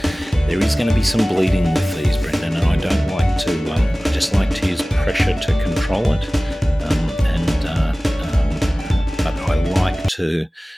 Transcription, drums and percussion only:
0.04 snare, hi-hat pedal
0.21 snare
0.27 snare
0.33 kick, snare
0.50 snare
0.61 snare, hi-hat pedal
0.79 snare
0.90 kick, snare
0.99 snare
1.08 snare
1.19 snare, hi-hat pedal
1.36 snare
1.42 snare
1.47 kick, snare
1.65 snare
1.76 snare, hi-hat pedal
1.93 snare
2.04 kick, snare
2.22 snare
2.33 snare, hi-hat pedal
2.51 snare
2.57 snare
2.62 kick, snare
2.79 snare
2.85 snare
2.90 snare, hi-hat pedal
3.08 snare
3.19 kick, snare
3.28 snare
3.36 snare
3.48 snare, hi-hat pedal
3.65 snare
3.76 kick, snare
3.94 snare
4.00 snare
4.05 snare, hi-hat pedal
4.22 snare
4.34 kick, snare
4.51 snare
4.63 snare, hi-hat pedal
4.79 snare
4.91 kick, snare
5.09 snare
5.14 snare
5.20 kick, snare, hi-hat pedal
5.37 snare
5.48 kick, snare
5.66 snare
5.71 snare
5.77 kick, snare, hi-hat pedal
5.94 snare
6.05 kick, snare
6.22 snare
6.28 snare
6.34 kick, snare, hi-hat pedal
6.51 snare
6.62 kick, snare
6.80 snare
6.85 snare
6.91 kick, snare, hi-hat pedal
7.08 snare
7.19 kick, snare
7.36 snare
7.42 snare
7.48 kick, snare, hi-hat pedal
7.65 snare
7.76 kick, snare
7.94 snare
7.99 snare
8.05 kick, snare, hi-hat pedal
8.22 snare
8.28 snare
8.33 kick, snare
8.51 snare
8.56 snare
8.62 kick, snare, hi-hat pedal
8.79 snare
8.85 snare
8.90 kick, snare
9.07 snare
9.13 snare
9.19 kick, snare, hi-hat pedal
9.36 snare
9.41 snare
9.48 kick, snare
9.65 snare
9.70 snare
9.76 kick, snare, hi-hat pedal
9.93 snare
9.99 snare
10.04 kick, snare

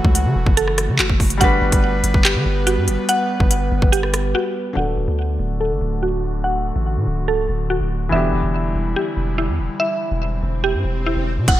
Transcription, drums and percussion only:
0.05 kick
0.15 closed hi-hat
0.46 kick
0.57 closed hi-hat
0.68 cross-stick
0.78 cross-stick, closed hi-hat
0.99 clap, closed hi-hat
1.10 kick
1.20 kick, open hi-hat
1.30 closed hi-hat
1.41 kick, closed hi-hat
1.72 kick, closed hi-hat
2.04 closed hi-hat
2.14 kick
2.25 clap, closed hi-hat
2.67 closed hi-hat
2.88 closed hi-hat
3.09 closed hi-hat
3.40 kick
3.51 closed hi-hat
3.82 kick
3.93 closed hi-hat
4.03 cross-stick
4.14 cross-stick, closed hi-hat
11.48 kick, closed hi-hat

